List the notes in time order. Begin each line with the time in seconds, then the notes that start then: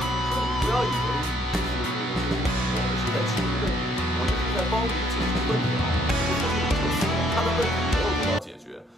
0.01 B1 B2 F#3 B3 B5, closed hi-hat
0.31 B1, closed hi-hat
0.62 B1 B2 F#3 B3, kick, closed hi-hat
0.92 B1 B2 F#3 B3, closed hi-hat
1.23 B1 B2 F#3 B3, closed hi-hat
1.53 B2 F#3 B3, kick, snare, closed hi-hat
1.84 B2 F#3 B3, closed hi-hat
2.15 B1, snare
2.31 snare
2.45 B1 B2 F#3 B3, kick, crash
2.76 B2 F#3 B3, ride
3.07 A2 B2 F#3 B3, ride
3.36 B1 B2 F#3 B3, snare, ride
3.66 B2 F#3, kick, ride
3.70 B3
3.98 E2 B2 F#3 B3, ride
4.28 B1 B2 F#3 B3, kick, ride
4.58 B2 F#3 B3, ride
4.89 B1 B2 F#3 B3, ride
5.20 B1 B2 F#3 B3, snare
5.35 snare
5.48 B1 B2 F#3 B3, high tom
5.64 mid tom
5.79 D#2 B2 F#3 B3, mid tom
5.94 floor tom
6.09 E1 E2 B2 E3 C#4 C#5, kick, crash
6.40 E1 B3 B4, ride
6.70 D2 D4 D5, kick, ride
7.00 E1 E2 B2 E3 E4, snare, ride
7.32 E1 E2 B2 E3, ride
7.62 E1 E2 B2 E3 F#3 F#4, ride
7.92 D2 D3 A3 D4 D5, kick, ride
8.22 F#2 D4 D5, ride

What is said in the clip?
说：“你不要以为你是我们是在求着你，我这是在帮你解决问题，好吗？你的父亲已经死了，他的问题没有得到解决。